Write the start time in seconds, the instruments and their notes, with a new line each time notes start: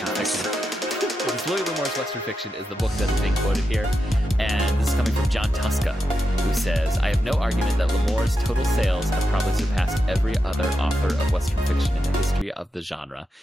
Already playing: analog synth pad C#3 F#3 F4 A#4, riser
0.04 clean electric guitar A#3 C4, supersaw synth D#4 F#4 G#4 C5 F#5, soft synth lead C5, snare
0.08 clean electric guitar F#4
0.14 clean electric guitar A#3 C4 D#4 F#4, supersaw synth D#4 F#4 G#4 C5 F#5, soft synth lead D#5, snare, closed hi-hat
0.25 snare
0.34 snare, open hi-hat
0.42 clean electric guitar A#3 C4 F#4, supersaw synth D#4 F#4 G#4 C5 F#5, soft synth lead C5, snare
0.52 clean electric guitar A#3 C4 D#4 F#4, supersaw synth D#4 F#4 G#4 C5 F#5, soft synth lead D#5, snare, closed hi-hat
0.63 snare
0.72 snare, closed hi-hat
0.80 clean electric guitar A#3 C4 F#4, supersaw synth D#4 F#4 G#4 C5 F#5, soft synth lead C5, snare
0.90 clean electric guitar A#3 C4 D#4 F#4, supersaw synth D#4 F#4 G#4 C5 F#5, soft synth lead D#5, snare, closed hi-hat
1.01 snare
1.10 snare, closed hi-hat
1.18 clean electric guitar A#3 C4 D#4 F#4, supersaw synth D#4 F#4 G#4 C5 F#5, soft synth lead C5, snare
1.28 analog synth pad G#3, clean electric guitar A#3 C4 D#4 F4, supersaw synth D#4 F4 G#4 C5 F5, soft synth lead D#5, snare, closed hi-hat
1.38 snare
1.47 clean electric guitar A#3 C4 D#4 F4, supersaw synth D#4 F4 G#4 C5 F5, soft synth lead D#5, snare, closed hi-hat
1.57 snare
1.65 clean electric guitar A#3 C4 D#4 F4, supersaw synth D#4 F4 G#4 C5 F5, soft synth lead D#5, snare, closed hi-hat
1.76 snare
1.84 clean electric guitar A#3 C4 D#4 F4, supersaw synth D#4 F4 G#4 C5 F5, soft synth lead D#5, snare, open hi-hat
1.95 snare
2.80 detuned saw bass G#1, supersaw synth D#4 F#4 G#4 C5 F#5, synth pluck F#5, kick, closed hi-hat, crash, impact
2.99 closed hi-hat
3.08 supersaw synth D#4 F#4 G#4 C5 F#5, synth pluck F#5
3.17 closed hi-hat
3.36 supersaw synth D#4 F#4 G#4 C5 F#5, synth pluck F#5, open hi-hat
3.55 snare, closed hi-hat
3.74 kick, closed hi-hat
3.84 supersaw synth D#4 F#4 G#4 C5 F#5, synth pluck F#5
3.93 kick, closed hi-hat
4.12 supersaw synth C#4 F4 G#4 C5 F5, synth pluck F5, kick, closed hi-hat
4.31 detuned saw bass C#2, kick, closed hi-hat
4.49 closed hi-hat
4.59 supersaw synth C#4 F4 G#4 C5 G#5, synth pluck G#5
4.68 closed hi-hat
4.87 supersaw synth C#4 F4 G#4 C5 F5, synth pluck F5, open hi-hat
5.06 snare, closed hi-hat
5.16 supersaw synth C#4 F4 G#4 C5 A#5, synth pluck A#5
5.25 kick, closed hi-hat
5.44 kick, closed hi-hat
5.54 supersaw synth C#4 F4 G#4 C5 D#5, synth pluck D#5
5.63 closed hi-hat
5.82 detuned saw bass F#1, supersaw synth C#4 F4 F#4 A#4 F5, synth pluck F5, kick, closed hi-hat
6.00 closed hi-hat
6.10 supersaw synth C#4 F4 F#4 A#4 F5, synth pluck F5
6.19 closed hi-hat
6.38 supersaw synth C#4 F4 F#4 A#4 F5, synth pluck F5, open hi-hat
6.57 snare, closed hi-hat
6.76 kick, closed hi-hat
6.86 supersaw synth C#4 F4 F#4 A#4 F5, synth pluck F5
6.95 kick, closed hi-hat
7.14 supersaw synth C#4 F4 G#4 A#4 F5, synth pluck F5, kick, closed hi-hat
7.33 detuned saw bass A#1, kick, closed hi-hat
7.51 closed hi-hat
7.61 supersaw synth C#4 F4 G#4 A#4 G#5, synth pluck G#5
7.70 closed hi-hat
7.89 supersaw synth C#4 F4 G#4 A#4 F5, synth pluck F5, open hi-hat
8.08 snare, closed hi-hat
8.18 supersaw synth C#4 F4 G#4 A#4 A#5, synth pluck A#5
8.27 kick, closed hi-hat
8.37 supersaw synth C#4 F4 G#4 A#4 G#5, synth pluck G#5
8.46 kick, closed hi-hat
8.56 supersaw synth C#4 F4 G#4 A#4 G#5, synth pluck G#5
8.65 supersaw synth C#4 F4 G#4 A#4 G#5, synth pluck G#5, closed hi-hat
8.83 detuned saw bass G#1, supersaw synth D#4 F#4 G#4 C5 F#5, synth pluck F#5, kick, closed hi-hat
9.02 closed hi-hat
9.12 supersaw synth D#4 F#4 G#4 C5 F#5, synth pluck F#5
9.21 closed hi-hat
9.40 supersaw synth D#4 F#4 G#4 C5 F#5, synth pluck F#5, open hi-hat
9.59 snare, closed hi-hat
9.78 kick, closed hi-hat
9.88 supersaw synth D#4 F#4 G#4 C5 F#5, synth pluck F#5
9.97 kick, closed hi-hat
10.15 supersaw synth C#4 F4 G#4 C5 F5, synth pluck F5, kick, closed hi-hat
10.34 detuned saw bass C#2, kick, closed hi-hat
10.53 closed hi-hat
10.63 supersaw synth C#4 F4 G#4 C5 G#5, synth pluck G#5
10.72 closed hi-hat
10.91 supersaw synth C#4 F4 G#4 C5 F5, synth pluck F5, open hi-hat
11.10 snare, closed hi-hat
11.20 supersaw synth C#4 F4 G#4 C5 A#5, synth pluck A#5
11.29 kick, closed hi-hat
11.48 kick, closed hi-hat
11.57 supersaw synth C#4 F4 G#4 C5 D#5, synth pluck D#5
11.66 closed hi-hat
11.85 detuned saw bass F#1, supersaw synth C#4 F4 F#4 A#4 F5, synth pluck F5, kick, closed hi-hat
12.04 closed hi-hat
12.14 supersaw synth C#4 F4 F#4 A#4 F5, synth pluck F5
12.23 closed hi-hat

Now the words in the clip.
Western honest. Fiction. it is Louis L'Amour's Western Fiction is the book that is being quoted here, and this is coming from John Tuska, who says, "I have no argument that L'Amour's total sales have probably surpassed every other author of Western fiction in the history of the genre.